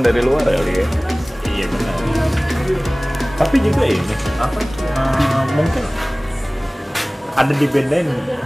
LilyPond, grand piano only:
\new Staff \with { instrumentName = "Grand piano" } { \time 4/4 \key ees \mixolydian \tempo 4 = 171 <bes des' f' aes'>4. <bes des' f' aes'>2~ <bes des' f' aes'>8 | <bes des' f' aes'>4. <bes des' f' bes'>2~ <bes des' f' bes'>8 | <des' fes' aes' ces''>4. <des' fes' aes' ces''>2 r8 | <ees' ges' bes' des''>4. <ees' ges' bes' ees''>2 <ees' ges' bes' f''>8 |
<g bes ees' g'>1~ | <g bes ees' g'>1 | }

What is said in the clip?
dari luar kali ya. Iya benar. Tapi juga ini apa? eh, mungkin ada dibedain